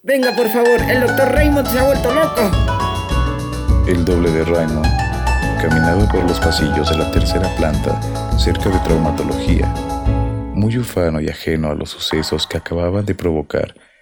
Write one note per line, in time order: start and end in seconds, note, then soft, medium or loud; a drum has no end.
0.23 0.37 G#5 medium
0.37 0.64 A5 medium
0.65 1.05 A5 medium
0.78 1.27 A1 medium
0.78 1.33 A3 medium
0.78 0.95 C#4 medium
0.78 0.96 G#4 soft
0.78 0.91 A4 medium
0.78 0.96 B4 medium
0.78 0.92 C#5 medium
0.78 0.92 E5 medium
0.78 0.92 G#5 medium
0.78 pandeiro medium
0.78 shaker medium
0.78 surdo medium
0.93 1.06 C#5 soft
0.93 1.06 E5 soft
0.93 1.06 G#5 soft
0.93 pandeiro soft
0.93 shaker soft
0.93 surdo soft
1.07 1.34 C#4 medium
1.07 1.35 G#4 medium
1.07 1.35 B4 medium
1.07 1.65 F#5 medium
1.07 muted cavaquinho stroke soft
1.07 pandeiro medium
1.07 shaker medium
1.20 1.49 C#5 medium
1.20 1.49 E5 soft
1.20 1.49 G#5 medium
1.20 pandeiro medium
1.20 shaker medium
1.36 1.74 E2 medium
1.36 1.92 E3 medium
1.36 pandeiro medium
1.36 shaker medium
1.36 surdo medium
1.51 1.90 C#4 medium
1.51 1.91 G#4 medium
1.51 1.91 B4 medium
1.51 1.63 C#5 soft
1.51 1.64 E5 soft
1.51 1.65 G#5 soft
1.51 pandeiro soft
1.51 shaker soft
1.64 1.78 A4 soft
1.64 1.78 C#5 soft
1.64 1.77 E5 medium
1.64 2.10 E5 medium
1.64 1.77 G#5 soft
1.64 pandeiro medium
1.64 shaker medium
1.78 1.91 C#2 medium
1.78 1.93 C#5 medium
1.78 1.93 E5 medium
1.78 1.92 G#5 medium
1.78 pandeiro medium
1.78 shaker medium
1.78 surdo soft
1.93 2.44 F#1 medium
1.93 2.50 F#3 medium
1.93 2.22 A3 medium
1.93 2.22 E4 medium
1.93 2.07 F#4 medium
1.93 2.22 G#4 medium
1.93 2.08 A4 medium
1.93 2.08 C#5 medium
1.93 2.07 E5 medium
1.93 pandeiro medium
1.93 shaker medium
1.93 surdo medium
2.08 2.21 A4 soft
2.08 2.21 C#5 soft
2.08 2.39 D5 medium
2.08 2.22 E5 soft
2.08 pandeiro soft
2.08 shaker soft
2.21 2.34 F#4 medium
2.21 2.35 A4 medium
2.21 2.35 C#5 medium
2.21 2.36 E5 medium
2.21 pandeiro medium
2.21 shaker medium
2.35 2.76 A3 medium
2.35 2.77 E4 medium
2.35 2.77 G#4 medium
2.35 2.42 E5 medium
2.35 muted cavaquinho stroke soft
2.35 pandeiro medium
2.35 shaker medium
2.35 surdo soft
2.52 3.02 F#2 medium
2.52 3.08 C#3 soft
2.52 2.67 C#5 medium
2.52 pandeiro medium
2.52 shaker medium
2.52 surdo medium
2.67 2.79 A4 soft
2.67 2.79 B4 medium
2.67 2.79 C#5 soft
2.67 2.80 E5 soft
2.67 pandeiro soft
2.67 shaker soft
2.79 3.00 A3 soft
2.79 3.00 E4 soft
2.79 2.94 F#4 medium
2.79 3.00 G#4 medium
2.79 2.94 A4 medium
2.79 3.08 C#5 medium
2.79 2.92 C#5 medium
2.79 2.92 E5 medium
2.79 pandeiro medium
2.79 shaker medium
2.93 3.09 A4 soft
2.93 3.08 C#5 soft
2.93 3.08 E5 soft
2.93 pandeiro medium
2.93 shaker medium
2.93 surdo soft
3.09 3.60 B1 medium
3.09 3.65 B3 medium
3.09 3.24 D4 medium
3.09 3.19 D4 medium
3.09 3.24 A4 medium
3.09 3.19 A4 medium
3.09 3.24 B4 medium
3.09 3.64 C#5 medium
3.09 3.19 C#5 medium
3.09 3.23 D5 medium
3.09 pandeiro medium
3.09 shaker medium
3.09 surdo soft
3.25 3.64 D4 medium
3.25 3.37 A4 soft
3.25 3.65 A4 medium
3.25 3.37 B4 soft
3.25 3.65 C#5 medium
3.25 3.37 D5 soft
3.25 pandeiro soft
3.25 shaker soft
3.25 surdo soft
3.38 muted cavaquinho stroke soft
3.38 pandeiro medium
3.38 shaker medium
3.52 3.81 A4 medium
3.52 3.81 B4 medium
3.52 3.81 D5 medium
3.52 pandeiro medium
3.52 shaker medium
3.68 4.05 F#2 medium
3.68 4.23 F#3 medium
3.68 3.96 D4 medium
3.68 3.96 A4 medium
3.68 3.96 C#5 medium
3.68 pandeiro medium
3.68 shaker medium
3.68 surdo loud
3.83 3.96 A4 soft
3.83 3.96 B4 soft
3.83 3.96 D5 soft
3.83 pandeiro soft
3.83 shaker soft
3.96 4.10 D4 soft
3.96 4.11 A4 soft
3.96 4.10 B4 soft
3.96 4.09 D5 medium
3.96 pandeiro medium
4.10 4.23 D2 medium
4.10 4.64 F4 medium
4.10 4.64 G#4 medium
4.10 4.25 A4 medium
4.10 4.25 B4 medium
4.10 4.24 D5 medium
4.10 4.64 D5 medium
4.10 pandeiro medium
4.10 shaker medium
4.10 surdo soft
4.26 4.75 E2 medium
4.26 4.81 E3 medium
4.26 4.39 E4 medium
4.26 4.40 G#4 medium
4.26 4.40 B4 medium
4.26 4.39 D5 medium
4.26 pandeiro medium
4.26 shaker medium
4.26 surdo soft
4.41 4.53 G#4 soft
4.41 4.53 B4 soft
4.41 4.54 D5 soft
4.41 pandeiro soft
4.41 shaker soft
4.53 4.66 E4 medium
4.53 4.66 G#4 medium
4.53 4.67 B4 medium
4.53 4.67 D5 medium
4.53 pandeiro medium
4.53 shaker medium
4.67 5.08 F4 medium
4.67 5.08 G#4 medium
4.67 5.08 D5 medium
4.67 muted cavaquinho stroke soft
4.67 pandeiro medium
4.67 shaker medium
4.67 surdo soft
4.84 5.34 B1 medium
4.84 5.39 B2 medium
4.84 4.97 G#5 loud
4.84 pandeiro medium
4.84 shaker medium
4.84 surdo loud
4.97 5.10 G#4 soft
4.97 5.11 B4 soft
4.97 5.11 D5 soft
4.97 5.07 A5 medium
4.97 pandeiro soft
4.97 shaker soft
5.11 5.26 E4 medium
5.11 5.32 F4 medium
5.11 5.25 G#4 medium
5.11 5.32 G#4 soft
5.11 5.24 B4 medium
5.11 5.24 D5 medium
5.11 5.32 D5 medium
5.11 pandeiro soft
5.11 shaker medium
5.11 surdo soft
5.25 5.40 G#4 soft
5.25 5.40 B4 soft
5.25 5.40 D5 soft
5.25 5.71 A5 medium
5.25 pandeiro medium
5.25 shaker medium
5.25 surdo soft
5.41 5.91 A1 medium
5.41 5.97 A3 medium
5.41 5.59 C#4 medium
5.41 5.59 G#4 medium
5.41 5.55 A4 medium
5.41 5.59 B4 medium
5.41 5.55 C#5 medium
5.41 5.55 E5 medium
5.41 5.54 G#5 medium
5.41 pandeiro medium
5.41 shaker medium
5.41 surdo medium
5.55 5.69 C#5 soft
5.55 5.69 E5 soft
5.55 5.69 G#5 soft
5.55 pandeiro soft
5.55 shaker soft
5.55 surdo soft
5.69 5.98 C#4 medium
5.69 5.98 G#4 medium
5.69 5.98 B4 medium
5.69 6.25 F#5 medium
5.69 muted cavaquinho stroke soft
5.69 pandeiro medium
5.69 shaker medium
5.82 6.12 C#5 medium
5.82 6.12 E5 medium
5.82 6.12 G#5 medium
5.82 pandeiro medium
5.82 shaker medium
6.00 6.37 E2 medium
6.00 6.56 E3 medium
6.00 pandeiro medium
6.00 shaker medium
6.00 surdo medium
6.15 6.54 C#4 medium
6.15 6.54 G#4 medium
6.15 6.54 B4 medium
6.15 6.27 C#5 soft
6.15 6.27 E5 soft
6.15 6.27 G#5 soft
6.15 pandeiro soft
6.15 shaker soft
6.28 6.42 A4 soft
6.28 6.41 C#5 soft
6.28 6.42 E5 medium
6.28 6.40 E5 soft
6.28 6.40 G#5 medium
6.28 pandeiro medium
6.28 shaker medium
6.41 6.55 E2 medium
6.41 6.56 C#5 medium
6.41 6.56 E5 medium
6.41 6.87 F#5 medium
6.41 6.56 G#5 medium
6.41 pandeiro medium
6.41 shaker medium
6.41 surdo soft
6.57 7.07 E2 medium
6.57 7.13 A3 medium
6.57 6.97 C#4 medium
6.57 6.97 G#4 medium
6.57 6.71 A4 medium
6.57 6.97 B4 medium
6.57 6.71 C#5 medium
6.57 6.71 E5 medium
6.57 6.70 G#5 medium
6.57 pandeiro medium
6.57 shaker medium
6.57 surdo medium
6.72 6.84 C#5 soft
6.72 6.84 E5 soft
6.72 6.85 G#5 soft
6.72 pandeiro soft
6.72 shaker soft
6.84 6.97 A4 medium
6.84 6.97 C#5 medium
6.84 6.97 E5 medium
6.84 7.41 E5 medium
6.84 6.98 G#5 medium
6.84 pandeiro medium
6.98 7.39 C#4 medium
6.98 7.40 G#4 medium
6.98 7.40 B4 medium
6.98 muted cavaquinho stroke soft
6.98 pandeiro medium
6.98 shaker medium
6.98 surdo soft
7.16 7.65 E2 medium
7.16 7.71 E3 medium
7.16 pandeiro medium
7.16 shaker medium
7.16 surdo medium
7.29 7.42 C#5 soft
7.29 7.42 E5 soft
7.29 7.43 G#5 soft
7.29 pandeiro soft
7.29 shaker soft
7.42 7.98 C#4 soft
7.42 7.57 A4 medium
7.42 7.98 B4 medium
7.42 7.57 C#5 medium
7.42 7.56 E5 medium
7.42 7.55 G#5 medium
7.42 9.43 A5 medium
7.42 pandeiro soft
7.42 shaker medium
7.57 7.72 C#5 soft
7.57 7.72 E5 soft
7.57 7.71 G#5 soft
7.57 pandeiro medium
7.57 shaker medium
7.57 surdo soft
7.72 8.23 A1 medium
7.72 8.29 A3 medium
7.72 7.86 A4 medium
7.72 7.87 C#5 medium
7.72 7.87 E5 medium
7.72 7.87 G#5 medium
7.72 pandeiro medium
7.72 shaker medium
7.72 surdo medium
7.88 8.00 C#5 soft
7.88 8.00 E5 soft
7.88 8.00 G#5 soft
7.88 pandeiro soft
7.88 shaker soft
7.88 surdo soft
8.00 8.30 C#4 medium
8.00 8.30 G#4 medium
8.00 8.31 B4 medium
8.00 muted cavaquinho stroke soft
8.00 pandeiro medium
8.00 shaker medium
8.14 8.44 C#5 soft
8.14 8.44 E5 medium
8.14 8.43 G#5 medium
8.14 pandeiro medium
8.14 shaker medium
8.31 8.68 E2 medium
8.31 8.87 E3 medium
8.31 pandeiro medium
8.31 shaker medium
8.31 surdo loud
8.45 8.86 C#4 medium
8.45 8.57 C#5 soft
8.45 8.58 E5 soft
8.45 8.58 G#5 soft
8.45 pandeiro soft
8.45 shaker soft
8.49 8.86 B4 medium
8.58 8.73 A4 soft
8.58 8.72 C#5 soft
8.58 8.72 E5 medium
8.58 8.71 G#5 medium
8.58 pandeiro medium
8.58 shaker medium
8.72 8.86 E2 medium
8.72 8.88 C#5 medium
8.72 8.87 E5 medium
8.72 8.87 G#5 medium
8.72 pandeiro medium
8.72 shaker medium
8.72 surdo soft
8.88 9.39 E2 medium
8.88 9.45 A3 medium
8.88 9.00 C#4 medium
8.88 9.00 G#4 medium
8.88 9.02 A4 medium
8.88 9.01 B4 medium
8.88 9.02 C#5 medium
8.88 9.03 E5 medium
8.88 9.02 G#5 medium
8.88 pandeiro medium
8.88 shaker medium
8.88 surdo medium
9.03 9.29 C#4 medium
9.03 9.29 G#4 medium
9.03 9.30 B4 medium
9.03 9.14 C#5 soft
9.03 9.15 E5 soft
9.03 9.15 G#5 soft
9.03 pandeiro soft
9.03 shaker soft
9.15 9.29 A4 medium
9.15 9.28 C#5 medium
9.15 9.29 E5 medium
9.15 9.29 G#5 medium
9.15 pandeiro medium
9.15 shaker medium
9.30 9.72 C#4 medium
9.30 9.72 G#4 medium
9.30 9.72 B4 medium
9.30 muted cavaquinho stroke soft
9.30 pandeiro medium
9.30 shaker medium
9.30 surdo soft
9.47 9.97 E2 medium
9.47 10.03 E3 soft
9.47 pandeiro medium
9.47 shaker medium
9.47 surdo loud
9.61 9.74 C#5 soft
9.61 9.75 E5 soft
9.61 9.75 G#5 soft
9.61 pandeiro soft
9.61 shaker soft
9.75 10.03 C#4 soft
9.75 10.04 G#4 medium
9.75 9.89 A4 medium
9.75 10.04 B4 medium
9.75 9.89 C#5 medium
9.75 9.89 E5 medium
9.75 9.87 G#5 medium
9.75 pandeiro medium
9.75 shaker medium
9.75 surdo soft
9.88 10.04 C#5 soft
9.88 10.04 E5 soft
9.88 10.03 G#5 soft
9.88 pandeiro medium
9.88 shaker medium
9.88 surdo soft
10.05 10.33 A1 medium
10.05 10.86 A3 medium
10.05 10.86 C#4 medium
10.05 10.86 G#4 medium
10.05 10.28 A4 medium
10.05 10.86 B4 medium
10.05 10.29 C#5 medium
10.05 10.29 E5 medium
10.05 10.29 G#5 medium
10.05 surdo medium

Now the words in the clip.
Venga, por favor, el doctor Raymond se ha vuelto loco. El doble de Raymond Caminaba por los pasillos de la tercera planta cerca de traumatología, muy ufano y ajeno a los sucesos que acababan de provocar